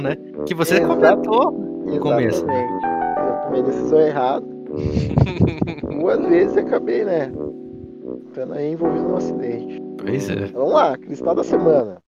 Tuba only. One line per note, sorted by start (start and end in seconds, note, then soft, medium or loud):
0.02 0.14 E2 loud
0.16 0.23 D2 soft
0.35 0.47 D2 loud
0.68 0.80 B1 loud
0.82 1.30 E2 loud
1.68 1.74 F#2 medium
1.82 2.17 F#2 medium
2.15 2.45 E2 loud
2.68 2.80 F#2 medium
2.82 3.12 E2 medium
3.16 3.32 F#1 medium
3.50 4.11 B1 medium
4.49 4.56 D2 soft
4.68 5.11 D2 medium
5.16 5.23 C#2 soft
5.34 5.47 C#2 medium
5.82 6.11 F#1 medium
6.15 6.77 B1 loud
7.16 7.23 D2 soft
7.34 7.47 D2 medium
7.83 7.90 B1 soft
8.02 8.14 B1 medium
8.82 9.44 E2 loud
9.83 9.90 G2 soft
10.02 10.44 G2 medium
10.49 10.56 F#2 soft
10.68 10.80 F#2 medium
11.17 11.46 B1 medium
11.50 11.80 E2 medium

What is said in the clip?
né? Que você Exato. comentou no começo. né? Exatamente. Eu tomei decisão errada. Duas vezes e acabei, né? Ficando aí envolvido num acidente. Pois é. Vamos lá, cristal da semana.